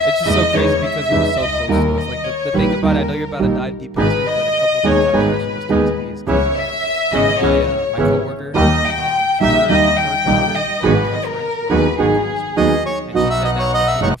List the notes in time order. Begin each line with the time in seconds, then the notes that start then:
Already playing: E5
0.26 E2 C#3 E3 G#3 D#4 E4 D#5
0.53 E2 C#3 E3 G#3 D#4 E4 C#5
0.83 E5
1.11 E2 C#3 E3 G#3 D#4 E4
1.40 C#2 D#5
1.68 D#2 D#3 G3 A#3 D#4 G4 A#4
1.97 D#5
2.26 C#5
2.54 A#1 D#3 G3 A#3 D#4 G4 B4
2.83 D#2 D#3 G3 A#3 D#4 G4 A#4
3.39 A#1 D#3 G3 A#3 D#4 G4
3.96 G#1 D#3 G#3 B3 D#4 G#4 B4
4.27 D#5
4.83 D#2 D#3 G#3 B3 D#4 G#4 C#5
5.13 G#1 D#3 G#3 B3 D#4 G#4 B4
5.69 D#2 D#3 G#3 B3 D#4 G#4
6.27 C#2 C#3 E3 B3 C#4 E4 G#4 C#5
6.57 E5
7.12 G#1 C#3 E3 B3 C#4 E4 G#4 D#5
7.41 C#2 C#3 E3 B3 C#4 E4 G#4 C#5
7.97 G#1 C#3 E3 B3 C#4 E4 G#4
8.54 D#2 D#3 G3 A#3 D#4 G4 D#5
8.85 G5
9.40 A#1 D#3 G3 A#3 D#4 G4 E5
9.69 D#2 D#3 G3 A#3 D#4 G4 D#5
9.99 G5
10.26 A#1 D#3 G3 A#3 D#4 G4
10.56 D#5
10.83 G#1 D#3 F#3 B3 D#4 F#4 G#4 B4
11.12 D#5
11.27 A#4
11.69 D#2 D#3 F#3 B3 D#4 F#4 G#4 B4
11.98 G#1 D#3 F#3 B3 D#4 F#4 G#4
12.56 D#2 D#3 F#3 B3 D#4 F#4 G#4 D#5
12.86 C#5
13.14 B1 B2 F#3 B3 D#4 F#4 D#5 F#5
13.30 E5
13.44 D#5
13.59 C#5
13.74 D#5
13.88 E5
14.00 F#1 B2 E3 G#3 B3 D#4 E4 F#4 C#5